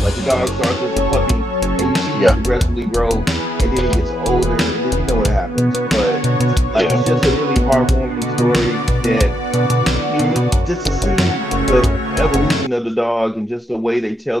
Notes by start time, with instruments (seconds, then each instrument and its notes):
Already playing: analog synth pad F#3 C#4 A4 C#5
0.30 analog synth bass F#1, closed hi-hat
0.47 analog synth bass F#1, closed hi-hat
0.63 analog synth bass F#2, snare, closed hi-hat
0.96 analog synth bass F#1, closed hi-hat
1.13 analog synth bass F#1, closed hi-hat
1.29 analog synth bass F#2, kick, closed hi-hat
1.62 analog synth bass F#1, closed hi-hat
1.79 analog synth bass F#1, closed hi-hat
1.95 analog synth bass F#2, snare, closed hi-hat
2.28 analog synth bass F#1, kick, closed hi-hat
2.44 analog synth bass F#1, closed hi-hat
2.61 analog synth bass E2, analog synth pad E3 B3 G#4 B4, kick, closed hi-hat
2.94 analog synth bass E1, closed hi-hat
3.10 analog synth bass E1, closed hi-hat
3.27 analog synth bass E2, snare, closed hi-hat
3.60 analog synth bass E1, kick, closed hi-hat
3.77 analog synth bass E1, closed hi-hat
3.93 analog synth bass E2, kick, closed hi-hat
4.26 analog synth bass E1, closed hi-hat
4.43 analog synth bass E1, closed hi-hat
4.59 analog synth bass E2, snare, closed hi-hat
4.92 analog synth bass E1, closed hi-hat
5.08 analog synth bass E1, closed hi-hat
5.25 analog synth bass B1, analog synth pad D3 F#4 C#5, kick, closed hi-hat
5.58 analog synth bass B2, closed hi-hat
5.74 analog synth bass B2, closed hi-hat
5.91 analog synth bass B1, snare, closed hi-hat
6.24 analog synth bass B2, closed hi-hat
6.40 analog synth bass B2, closed hi-hat
6.57 analog synth bass B1, kick, closed hi-hat
6.90 analog synth bass B2, closed hi-hat
7.06 analog synth bass B2, closed hi-hat
7.23 analog synth bass B1, snare, closed hi-hat
7.56 analog synth bass B2, kick, closed hi-hat
7.72 analog synth bass B2, closed hi-hat
7.89 analog synth bass B1, analog synth pad D5, kick, closed hi-hat
8.22 analog synth bass B2, closed hi-hat
8.38 analog synth bass B2, closed hi-hat
8.55 analog synth bass B1, snare, closed hi-hat
8.88 analog synth bass B2, kick, closed hi-hat
9.04 analog synth bass B2, closed hi-hat
9.21 analog synth bass B1, kick, closed hi-hat
9.54 analog synth bass B2, closed hi-hat
9.70 analog synth bass B2, closed hi-hat
9.86 analog synth bass B1, snare, closed hi-hat
10.19 analog synth bass B2, closed hi-hat
10.36 analog synth bass B2, closed hi-hat
10.52 analog synth bass F#2, analog synth pad C#3 A3 C#5, kick, closed hi-hat
10.85 analog synth bass F#1, closed hi-hat
11.02 analog synth bass F#1, closed hi-hat
11.18 analog synth bass F#2, snare, closed hi-hat
11.51 analog synth bass F#1, closed hi-hat
11.68 analog synth bass F#1, closed hi-hat
11.84 analog synth bass F#2, kick, closed hi-hat
12.17 analog synth bass F#1, closed hi-hat
12.34 analog synth bass F#1, closed hi-hat
12.50 analog synth bass F#2, snare, closed hi-hat